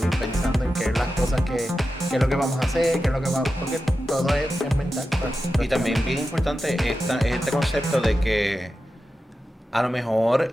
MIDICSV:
0, 0, Header, 1, 4, 480
1, 0, Start_track
1, 0, Tempo, 416667
1, 1586, Time_signature, 4, 2, 24, 8
1, 11973, End_track
2, 0, Start_track
2, 0, Title_t, "Acid bass"
2, 0, Program_c, 0, 38
2, 27, Note_on_c, 0, 53, 75
2, 117, Note_off_c, 0, 53, 0
2, 147, Note_on_c, 0, 60, 88
2, 237, Note_off_c, 0, 60, 0
2, 387, Note_on_c, 0, 53, 80
2, 477, Note_off_c, 0, 53, 0
2, 507, Note_on_c, 0, 60, 77
2, 597, Note_off_c, 0, 60, 0
2, 746, Note_on_c, 0, 53, 80
2, 836, Note_off_c, 0, 53, 0
2, 867, Note_on_c, 0, 53, 77
2, 927, Note_off_c, 0, 53, 0
2, 987, Note_on_c, 0, 56, 79
2, 1023, Note_off_c, 0, 56, 0
2, 1227, Note_on_c, 0, 53, 75
2, 1287, Note_off_c, 0, 53, 0
2, 1347, Note_on_c, 0, 53, 106
2, 1436, Note_off_c, 0, 53, 0
2, 1587, Note_on_c, 0, 53, 83
2, 1677, Note_off_c, 0, 53, 0
2, 1707, Note_on_c, 0, 60, 79
2, 1797, Note_off_c, 0, 60, 0
2, 1947, Note_on_c, 0, 53, 75
2, 2037, Note_off_c, 0, 53, 0
2, 2067, Note_on_c, 0, 60, 83
2, 2157, Note_off_c, 0, 60, 0
2, 2307, Note_on_c, 0, 53, 82
2, 2397, Note_off_c, 0, 53, 0
2, 2427, Note_on_c, 0, 60, 77
2, 2517, Note_off_c, 0, 60, 0
2, 2667, Note_on_c, 0, 53, 74
2, 2757, Note_off_c, 0, 53, 0
2, 2787, Note_on_c, 0, 60, 80
2, 2877, Note_off_c, 0, 60, 0
2, 3027, Note_on_c, 0, 53, 84
2, 3117, Note_off_c, 0, 53, 0
2, 3147, Note_on_c, 0, 60, 79
2, 3237, Note_off_c, 0, 60, 0
2, 3387, Note_on_c, 0, 53, 78
2, 3477, Note_off_c, 0, 53, 0
2, 3507, Note_on_c, 0, 60, 82
2, 3597, Note_off_c, 0, 60, 0
2, 3747, Note_on_c, 0, 53, 80
2, 3837, Note_off_c, 0, 53, 0
2, 3867, Note_on_c, 0, 60, 78
2, 3957, Note_off_c, 0, 60, 0
2, 4107, Note_on_c, 0, 53, 77
2, 4197, Note_off_c, 0, 53, 0
2, 4227, Note_on_c, 0, 60, 81
2, 4317, Note_off_c, 0, 60, 0
2, 4467, Note_on_c, 0, 53, 82
2, 4557, Note_off_c, 0, 53, 0
2, 4587, Note_on_c, 0, 60, 77
2, 4677, Note_off_c, 0, 60, 0
2, 4827, Note_on_c, 0, 53, 78
2, 4917, Note_off_c, 0, 53, 0
2, 4947, Note_on_c, 0, 60, 85
2, 5037, Note_off_c, 0, 60, 0
2, 5187, Note_on_c, 0, 53, 78
2, 5277, Note_off_c, 0, 53, 0
2, 5307, Note_on_c, 0, 60, 79
2, 5397, Note_off_c, 0, 60, 0
2, 5547, Note_on_c, 0, 53, 78
2, 5637, Note_off_c, 0, 53, 0
2, 5666, Note_on_c, 0, 60, 81
2, 5756, Note_off_c, 0, 60, 0
2, 5907, Note_on_c, 0, 53, 86
2, 5997, Note_off_c, 0, 53, 0
2, 6027, Note_on_c, 0, 60, 76
2, 6116, Note_off_c, 0, 60, 0
2, 6267, Note_on_c, 0, 53, 77
2, 6356, Note_off_c, 0, 53, 0
2, 6387, Note_on_c, 0, 60, 83
2, 6476, Note_off_c, 0, 60, 0
2, 6627, Note_on_c, 0, 53, 78
2, 6717, Note_off_c, 0, 53, 0
2, 6746, Note_on_c, 0, 60, 75
2, 6836, Note_off_c, 0, 60, 0
2, 6986, Note_on_c, 0, 53, 79
2, 7076, Note_off_c, 0, 53, 0
2, 7107, Note_on_c, 0, 60, 79
2, 7197, Note_off_c, 0, 60, 0
2, 7347, Note_on_c, 0, 53, 84
2, 7436, Note_off_c, 0, 53, 0
2, 7467, Note_on_c, 0, 60, 79
2, 7557, Note_off_c, 0, 60, 0
2, 7707, Note_on_c, 0, 53, 77
2, 7797, Note_off_c, 0, 53, 0
2, 7827, Note_on_c, 0, 60, 89
2, 7917, Note_off_c, 0, 60, 0
2, 8067, Note_on_c, 0, 53, 80
2, 8157, Note_off_c, 0, 53, 0
2, 8187, Note_on_c, 0, 60, 73
2, 8277, Note_off_c, 0, 60, 0
2, 8427, Note_on_c, 0, 53, 74
2, 8517, Note_off_c, 0, 53, 0
2, 8547, Note_on_c, 0, 52, 77
2, 8583, Note_off_c, 0, 52, 0
2, 8667, Note_on_c, 0, 52, 80
2, 8787, Note_on_c, 0, 53, 81
2, 8805, Note_off_c, 0, 52, 0
2, 8823, Note_off_c, 0, 53, 0
2, 8907, Note_on_c, 0, 53, 74
2, 8967, Note_off_c, 0, 53, 0
2, 9027, Note_on_c, 0, 52, 76
2, 9117, Note_off_c, 0, 52, 0
2, 9147, Note_on_c, 0, 52, 80
2, 9207, Note_off_c, 0, 52, 0
2, 9267, Note_on_c, 0, 53, 92
2, 9490, Note_off_c, 0, 53, 0
2, 11973, End_track
3, 0, Start_track
3, 0, Title_t, "Analog synth bass"
3, 0, Program_c, 1, 38
3, 27, Note_on_c, 1, 41, 80
3, 101, Note_off_c, 1, 41, 0
3, 387, Note_on_c, 1, 29, 97
3, 461, Note_off_c, 1, 29, 0
3, 507, Note_on_c, 1, 29, 82
3, 581, Note_off_c, 1, 29, 0
3, 747, Note_on_c, 1, 36, 81
3, 821, Note_off_c, 1, 36, 0
3, 987, Note_on_c, 1, 36, 83
3, 1061, Note_off_c, 1, 36, 0
3, 1347, Note_on_c, 1, 29, 96
3, 1421, Note_off_c, 1, 29, 0
3, 1467, Note_on_c, 1, 29, 83
3, 1541, Note_off_c, 1, 29, 0
3, 9267, Note_on_c, 1, 29, 100
3, 9490, Note_off_c, 1, 29, 0
3, 11973, End_track
4, 0, Start_track
4, 0, Title_t, "Drums"
4, 27, Note_on_c, 9, 42, 64
4, 142, Note_off_c, 9, 42, 0
4, 147, Note_on_c, 9, 36, 117
4, 147, Note_on_c, 9, 39, 118
4, 147, Note_on_c, 9, 42, 61
4, 262, Note_off_c, 9, 36, 0
4, 262, Note_off_c, 9, 39, 0
4, 262, Note_off_c, 9, 42, 0
4, 267, Note_on_c, 9, 60, 80
4, 382, Note_off_c, 9, 60, 0
4, 387, Note_on_c, 9, 46, 112
4, 502, Note_off_c, 9, 46, 0
4, 507, Note_on_c, 9, 42, 63
4, 622, Note_off_c, 9, 42, 0
4, 627, Note_on_c, 9, 36, 127
4, 627, Note_on_c, 9, 42, 66
4, 742, Note_off_c, 9, 36, 0
4, 742, Note_off_c, 9, 42, 0
4, 867, Note_on_c, 9, 46, 107
4, 982, Note_off_c, 9, 46, 0
4, 987, Note_on_c, 9, 42, 64
4, 987, Note_on_c, 9, 60, 38
4, 1102, Note_off_c, 9, 42, 0
4, 1102, Note_off_c, 9, 60, 0
4, 1107, Note_on_c, 9, 36, 127
4, 1107, Note_on_c, 9, 39, 116
4, 1107, Note_on_c, 9, 42, 65
4, 1222, Note_off_c, 9, 36, 0
4, 1222, Note_off_c, 9, 39, 0
4, 1222, Note_off_c, 9, 42, 0
4, 1347, Note_on_c, 9, 46, 112
4, 1462, Note_off_c, 9, 46, 0
4, 1467, Note_on_c, 9, 42, 63
4, 1582, Note_off_c, 9, 42, 0
4, 1587, Note_on_c, 9, 36, 116
4, 1587, Note_on_c, 9, 42, 63
4, 1702, Note_off_c, 9, 36, 0
4, 1702, Note_off_c, 9, 42, 0
4, 1827, Note_on_c, 9, 46, 106
4, 1942, Note_off_c, 9, 46, 0
4, 1947, Note_on_c, 9, 42, 66
4, 2062, Note_off_c, 9, 42, 0
4, 2067, Note_on_c, 9, 36, 119
4, 2067, Note_on_c, 9, 39, 107
4, 2067, Note_on_c, 9, 42, 63
4, 2067, Note_on_c, 9, 60, 40
4, 2182, Note_off_c, 9, 36, 0
4, 2182, Note_off_c, 9, 39, 0
4, 2182, Note_off_c, 9, 42, 0
4, 2182, Note_off_c, 9, 60, 0
4, 2307, Note_on_c, 9, 46, 112
4, 2422, Note_off_c, 9, 46, 0
4, 2427, Note_on_c, 9, 42, 61
4, 2542, Note_off_c, 9, 42, 0
4, 2547, Note_on_c, 9, 36, 122
4, 2547, Note_on_c, 9, 42, 62
4, 2662, Note_off_c, 9, 36, 0
4, 2663, Note_off_c, 9, 42, 0
4, 2667, Note_on_c, 9, 60, 74
4, 2783, Note_off_c, 9, 60, 0
4, 2787, Note_on_c, 9, 46, 101
4, 2903, Note_off_c, 9, 46, 0
4, 2908, Note_on_c, 9, 42, 66
4, 3023, Note_off_c, 9, 42, 0
4, 3027, Note_on_c, 9, 36, 122
4, 3028, Note_on_c, 9, 39, 112
4, 3028, Note_on_c, 9, 42, 64
4, 3142, Note_off_c, 9, 36, 0
4, 3143, Note_off_c, 9, 39, 0
4, 3143, Note_off_c, 9, 42, 0
4, 3268, Note_on_c, 9, 46, 105
4, 3383, Note_off_c, 9, 46, 0
4, 3387, Note_on_c, 9, 42, 65
4, 3387, Note_on_c, 9, 60, 40
4, 3503, Note_off_c, 9, 42, 0
4, 3503, Note_off_c, 9, 60, 0
4, 3507, Note_on_c, 9, 36, 109
4, 3507, Note_on_c, 9, 42, 64
4, 3622, Note_off_c, 9, 36, 0
4, 3623, Note_off_c, 9, 42, 0
4, 3747, Note_on_c, 9, 46, 102
4, 3863, Note_off_c, 9, 46, 0
4, 3867, Note_on_c, 9, 42, 68
4, 3982, Note_off_c, 9, 42, 0
4, 3987, Note_on_c, 9, 36, 118
4, 3987, Note_on_c, 9, 39, 110
4, 3987, Note_on_c, 9, 42, 63
4, 3987, Note_on_c, 9, 60, 82
4, 4102, Note_off_c, 9, 36, 0
4, 4102, Note_off_c, 9, 39, 0
4, 4102, Note_off_c, 9, 42, 0
4, 4102, Note_off_c, 9, 60, 0
4, 4227, Note_on_c, 9, 46, 104
4, 4342, Note_off_c, 9, 46, 0
4, 4347, Note_on_c, 9, 42, 62
4, 4462, Note_off_c, 9, 42, 0
4, 4467, Note_on_c, 9, 36, 118
4, 4467, Note_on_c, 9, 42, 64
4, 4582, Note_off_c, 9, 36, 0
4, 4582, Note_off_c, 9, 42, 0
4, 4707, Note_on_c, 9, 46, 104
4, 4707, Note_on_c, 9, 60, 41
4, 4822, Note_off_c, 9, 46, 0
4, 4822, Note_off_c, 9, 60, 0
4, 4827, Note_on_c, 9, 42, 66
4, 4942, Note_off_c, 9, 42, 0
4, 4947, Note_on_c, 9, 36, 117
4, 4947, Note_on_c, 9, 39, 116
4, 4947, Note_on_c, 9, 42, 67
4, 5062, Note_off_c, 9, 36, 0
4, 5062, Note_off_c, 9, 39, 0
4, 5062, Note_off_c, 9, 42, 0
4, 5187, Note_on_c, 9, 46, 101
4, 5302, Note_off_c, 9, 46, 0
4, 5307, Note_on_c, 9, 42, 66
4, 5307, Note_on_c, 9, 60, 82
4, 5422, Note_off_c, 9, 42, 0
4, 5422, Note_off_c, 9, 60, 0
4, 5427, Note_on_c, 9, 36, 111
4, 5427, Note_on_c, 9, 42, 65
4, 5542, Note_off_c, 9, 36, 0
4, 5542, Note_off_c, 9, 42, 0
4, 5667, Note_on_c, 9, 46, 103
4, 5782, Note_off_c, 9, 46, 0
4, 5787, Note_on_c, 9, 42, 72
4, 5902, Note_off_c, 9, 42, 0
4, 5907, Note_on_c, 9, 36, 109
4, 5907, Note_on_c, 9, 39, 115
4, 5907, Note_on_c, 9, 42, 65
4, 6022, Note_off_c, 9, 36, 0
4, 6022, Note_off_c, 9, 39, 0
4, 6022, Note_off_c, 9, 42, 0
4, 6027, Note_on_c, 9, 60, 41
4, 6142, Note_off_c, 9, 60, 0
4, 6146, Note_on_c, 9, 46, 102
4, 6262, Note_off_c, 9, 46, 0
4, 6267, Note_on_c, 9, 42, 68
4, 6382, Note_off_c, 9, 42, 0
4, 6387, Note_on_c, 9, 36, 118
4, 6387, Note_on_c, 9, 42, 69
4, 6502, Note_off_c, 9, 36, 0
4, 6502, Note_off_c, 9, 42, 0
4, 6627, Note_on_c, 9, 46, 98
4, 6627, Note_on_c, 9, 60, 85
4, 6742, Note_off_c, 9, 46, 0
4, 6742, Note_off_c, 9, 60, 0
4, 6747, Note_on_c, 9, 42, 71
4, 6862, Note_off_c, 9, 42, 0
4, 6867, Note_on_c, 9, 36, 116
4, 6867, Note_on_c, 9, 39, 116
4, 6867, Note_on_c, 9, 42, 68
4, 6982, Note_off_c, 9, 36, 0
4, 6982, Note_off_c, 9, 39, 0
4, 6982, Note_off_c, 9, 42, 0
4, 7107, Note_on_c, 9, 46, 99
4, 7222, Note_off_c, 9, 46, 0
4, 7227, Note_on_c, 9, 42, 65
4, 7342, Note_off_c, 9, 42, 0
4, 7347, Note_on_c, 9, 36, 113
4, 7347, Note_on_c, 9, 42, 68
4, 7347, Note_on_c, 9, 60, 41
4, 7462, Note_off_c, 9, 36, 0
4, 7462, Note_off_c, 9, 42, 0
4, 7462, Note_off_c, 9, 60, 0
4, 7587, Note_on_c, 9, 46, 103
4, 7702, Note_off_c, 9, 46, 0
4, 7707, Note_on_c, 9, 42, 73
4, 7822, Note_off_c, 9, 42, 0
4, 7827, Note_on_c, 9, 36, 115
4, 7827, Note_on_c, 9, 39, 118
4, 7827, Note_on_c, 9, 42, 65
4, 7942, Note_off_c, 9, 36, 0
4, 7942, Note_off_c, 9, 39, 0
4, 7942, Note_off_c, 9, 42, 0
4, 7947, Note_on_c, 9, 60, 81
4, 8062, Note_off_c, 9, 60, 0
4, 8067, Note_on_c, 9, 46, 104
4, 8182, Note_off_c, 9, 46, 0
4, 8187, Note_on_c, 9, 42, 66
4, 8302, Note_off_c, 9, 42, 0
4, 8307, Note_on_c, 9, 36, 117
4, 8307, Note_on_c, 9, 42, 68
4, 8422, Note_off_c, 9, 36, 0
4, 8422, Note_off_c, 9, 42, 0
4, 8427, Note_on_c, 9, 39, 36
4, 8542, Note_off_c, 9, 39, 0
4, 8547, Note_on_c, 9, 46, 104
4, 8662, Note_off_c, 9, 46, 0
4, 8667, Note_on_c, 9, 42, 69
4, 8667, Note_on_c, 9, 60, 41
4, 8782, Note_off_c, 9, 42, 0
4, 8782, Note_off_c, 9, 60, 0
4, 8787, Note_on_c, 9, 36, 119
4, 8787, Note_on_c, 9, 39, 127
4, 8787, Note_on_c, 9, 42, 70
4, 8902, Note_off_c, 9, 36, 0
4, 8902, Note_off_c, 9, 39, 0
4, 8902, Note_off_c, 9, 42, 0
4, 9027, Note_on_c, 9, 46, 103
4, 9142, Note_off_c, 9, 46, 0
4, 9147, Note_on_c, 9, 42, 69
4, 9262, Note_off_c, 9, 42, 0
4, 9267, Note_on_c, 9, 36, 106
4, 9267, Note_on_c, 9, 38, 102
4, 9267, Note_on_c, 9, 39, 84
4, 9382, Note_off_c, 9, 36, 0
4, 9382, Note_off_c, 9, 38, 0
4, 9382, Note_off_c, 9, 39, 0
4, 11973, End_track
0, 0, End_of_file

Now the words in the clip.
y pensando en qué es las cosas que, qué es lo que vamos a hacer, qué es lo que va, porque todo es, es mental. Y también bien importante esta, este concepto de que a lo mejor